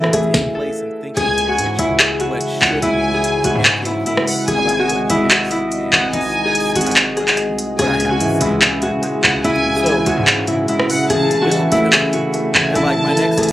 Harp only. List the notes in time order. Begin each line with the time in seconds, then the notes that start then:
Already playing: E4 F#4 A4
0.13 G#4
0.55 A4
1.17 G#4
1.48 F#4
1.79 E4
2.00 G#4
2.20 F#4
2.82 E4
3.14 G#4
3.44 F#4
3.86 E4
4.06 E4
4.48 G#4
4.79 F#4
5.10 E4
5.31 F#4
5.51 E4
6.13 D#4
6.45 G#4
6.75 F#4
7.17 G#4
7.79 G#4
8.10 F#4
8.41 E4
8.62 G#4
8.82 F#4
9.44 E4
9.76 G#4
10.06 F#4
10.48 E4
10.68 E4
11.10 G#4
11.41 F#4
11.72 E4
11.93 G#4
12.13 F#4
12.75 E4
13.07 A4
13.38 G#4